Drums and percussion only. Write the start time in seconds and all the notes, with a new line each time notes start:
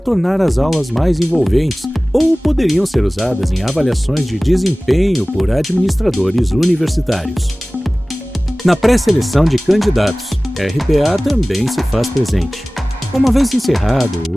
0.48 kick
0.61 high conga
0.73 open hi-hat
0.97 kick, high conga
1.22 open hi-hat
1.35 high conga
1.46 kick
1.71 open hi-hat
1.84 high conga
1.96 kick
2.20 open hi-hat, high conga
2.45 kick
2.58 high conga
2.69 open hi-hat
2.94 kick, high conga
3.19 open hi-hat
3.31 high conga
3.43 kick
3.56 open hi-hat
3.68 open hi-hat
3.81 high conga
3.92 kick
4.17 open hi-hat, high conga
4.42 kick
4.55 high conga
4.66 open hi-hat
4.91 kick, high conga
5.15 open hi-hat
5.28 high conga
5.40 kick
5.64 open hi-hat
5.77 high conga
5.89 kick
6.13 open hi-hat, high conga
6.38 kick
6.51 high conga
6.63 open hi-hat
6.87 kick, high conga
7.12 open hi-hat
7.25 high conga
7.37 kick
7.50 open hi-hat
7.61 open hi-hat
7.74 high conga
7.86 kick
8.10 open hi-hat, high conga
8.35 kick, closed hi-hat
8.48 closed hi-hat, high conga
8.59 cross-stick, open hi-hat
8.73 closed hi-hat
8.84 kick, clap, closed hi-hat, high conga
8.97 closed hi-hat
9.09 mid tom, open hi-hat
9.22 closed hi-hat, mid tom, high conga
9.33 kick, closed hi-hat
9.46 clap, closed hi-hat
9.58 open hi-hat
9.71 closed hi-hat, high conga
9.82 kick, clap, closed hi-hat
9.96 closed hi-hat
10.07 open hi-hat, high conga
10.20 closed hi-hat
10.32 kick, closed hi-hat
10.45 closed hi-hat, high conga
10.56 cross-stick, open hi-hat
10.69 closed hi-hat
10.81 kick, clap, closed hi-hat, high conga
10.94 closed hi-hat
11.05 mid tom, open hi-hat
11.18 closed hi-hat, mid tom, high conga
11.30 kick, closed hi-hat
11.43 open hi-hat
11.55 open hi-hat
11.67 clap, closed hi-hat, high conga
11.79 kick, clap, closed hi-hat
11.92 closed hi-hat
12.04 open hi-hat, high conga
12.17 closed hi-hat
12.28 kick, closed hi-hat
12.41 closed hi-hat, high conga
12.53 cross-stick, open hi-hat
12.66 closed hi-hat
12.77 kick, clap, closed hi-hat, high conga
12.91 closed hi-hat
13.02 mid tom, open hi-hat
13.15 closed hi-hat, mid tom, high conga
13.27 kick, closed hi-hat
13.39 clap, closed hi-hat
13.51 open hi-hat
13.64 closed hi-hat, high conga
13.76 kick, clap, closed hi-hat
13.89 closed hi-hat
14.00 open hi-hat, high conga
14.13 closed hi-hat